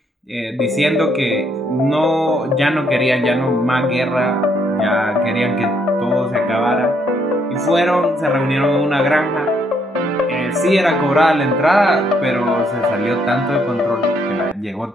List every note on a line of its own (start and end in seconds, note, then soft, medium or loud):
0.59 2.26 G3 medium
0.59 0.67 C4 medium
0.59 2.26 C4 medium
0.59 0.67 E4 medium
0.59 0.67 G4 medium
0.59 2.26 A4 medium
0.59 0.67 A4 medium
0.59 0.81 C5 loud
0.71 1.11 C4 medium
0.71 1.11 E4 medium
0.71 1.11 G4 medium
0.71 1.12 A4 medium
0.95 1.06 D5 medium
1.07 1.29 C5 medium
1.31 1.95 C4 medium
1.31 1.95 E4 medium
1.31 1.96 G4 medium
1.31 1.96 A4 medium
1.31 1.42 C5 medium
1.79 1.90 E5 medium
2.03 2.14 C5 medium
2.27 4.17 F3 medium
2.27 2.56 C4 medium
2.27 2.56 D4 medium
2.27 4.17 D4 medium
2.27 2.56 F4 medium
2.27 2.56 A4 medium
2.27 4.17 C5 medium
2.27 2.38 C5 medium
2.51 2.73 C5 loud
2.63 3.03 C4 medium
2.63 3.03 D4 medium
2.63 3.03 F4 medium
2.63 3.04 A4 medium
2.87 2.98 D5 medium
2.99 3.21 C5 medium
3.23 3.55 C4 medium
3.23 3.55 D4 medium
3.23 3.55 F4 medium
3.23 3.34 A4 medium
3.23 3.55 C5 medium
3.47 3.58 A4 medium
3.71 4.19 C4 medium
3.71 4.18 D4 medium
3.71 4.18 F4 medium
3.71 4.19 C5 medium
3.83 3.94 C5 medium
4.19 6.33 G3 medium
4.19 4.48 B3 medium
4.19 4.48 D4 medium
4.19 4.48 F4 medium
4.19 6.33 F4 medium
4.19 4.48 G4 loud
4.19 8.23 B4 medium
4.43 4.65 D5 loud
4.55 4.95 B3 medium
4.55 4.95 D4 medium
4.55 4.95 F4 medium
4.55 4.96 G4 medium
4.79 4.90 E5 medium
4.91 5.13 D5 medium
5.15 5.79 B3 medium
5.15 5.79 D4 medium
5.15 5.80 F4 medium
5.15 5.80 G4 medium
5.15 5.26 D5 medium
5.63 5.74 F5 medium
5.87 5.98 D5 medium
6.11 6.22 D5 medium
6.35 8.25 A3 medium
6.35 6.43 B3 medium
6.35 6.43 D4 medium
6.35 8.25 D4 medium
6.35 6.43 F4 medium
6.35 6.43 A4 medium
6.35 6.57 D5 medium
6.47 6.87 B3 medium
6.47 6.87 D4 medium
6.47 6.87 F4 medium
6.47 6.88 A4 medium
6.71 6.82 E5 medium
6.83 7.05 D5 medium
7.07 7.39 B3 medium
7.07 7.39 D4 medium
7.07 7.39 F4 medium
7.07 7.40 A4 medium
7.07 7.18 B4 medium
7.31 7.42 B4 medium
7.55 8.03 B3 medium
7.55 8.03 D4 medium
7.55 8.04 F4 medium
7.55 8.04 A4 medium
7.67 7.78 D5 medium
8.03 8.14 D5 medium
8.27 9.94 G3 medium
8.27 8.35 C4 medium
8.27 9.94 C4 medium
8.27 8.35 E4 medium
8.27 8.35 G4 medium
8.27 9.94 A4 medium
8.27 8.35 A4 medium
8.27 8.49 C5 loud
8.39 8.79 C4 medium
8.39 8.79 E4 medium
8.39 8.79 G4 medium
8.39 8.80 A4 medium
8.63 8.74 D5 medium
8.75 8.97 C5 medium
8.99 9.63 C4 medium
8.99 9.63 E4 medium
8.99 9.64 G4 medium
8.99 9.64 A4 medium
8.99 9.10 C5 medium
9.47 9.58 E5 medium
9.71 9.82 C5 medium
9.95 11.85 F3 medium
9.95 10.24 C4 medium
9.95 10.24 D4 medium
9.95 11.85 D4 medium
9.95 10.24 F4 medium
9.95 10.24 A4 medium
9.95 11.85 C5 medium
9.95 10.06 C5 medium
10.19 10.41 C5 loud
10.31 10.71 C4 medium
10.31 10.71 D4 medium
10.31 10.71 F4 medium
10.31 10.71 A4 medium
10.55 10.66 D5 medium
10.67 10.89 C5 medium
10.91 11.23 C4 medium
10.91 11.23 D4 medium
10.91 11.23 F4 medium
10.91 11.02 A4 medium
10.91 11.23 A4 medium
11.15 11.26 A4 medium
11.39 11.87 C4 medium
11.39 11.86 D4 medium
11.39 11.86 F4 medium
11.39 11.87 A4 medium
11.51 11.62 C5 medium
11.87 14.52 G3 medium
11.87 12.16 B3 loud
11.87 12.16 D4 medium
11.87 12.16 F4 medium
11.87 14.52 F4 medium
11.87 12.16 G4 loud
11.87 14.52 B4 medium
12.11 12.33 D5 loud
12.23 12.63 B3 medium
12.23 12.63 D4 medium
12.23 12.63 F4 medium
12.23 12.64 G4 medium
12.47 12.58 E5 medium
12.59 12.81 D5 medium
12.83 13.47 B3 medium
12.83 13.47 D4 medium
12.83 13.48 F4 medium
12.83 13.48 G4 medium
12.83 12.94 D5 medium
13.31 13.42 F5 medium
13.55 13.66 D5 medium
13.79 13.90 D5 medium
14.03 14.11 B3 medium
14.03 14.11 D4 medium
14.03 14.11 F4 medium
14.03 14.11 A4 medium
14.03 14.25 D5 loud
14.15 14.52 B3 medium
14.15 14.52 D4 medium
14.15 14.52 F4 medium
14.15 14.52 G4 medium
14.39 14.50 E5 medium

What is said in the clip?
eh, diciendo que no, ya no querían ya no más guerra, ya querían que todo se acabara. Y fueron, se reunieron en una granja. Eh, sí era cobrada la entrada, pero se salió tanto de control que la, llegó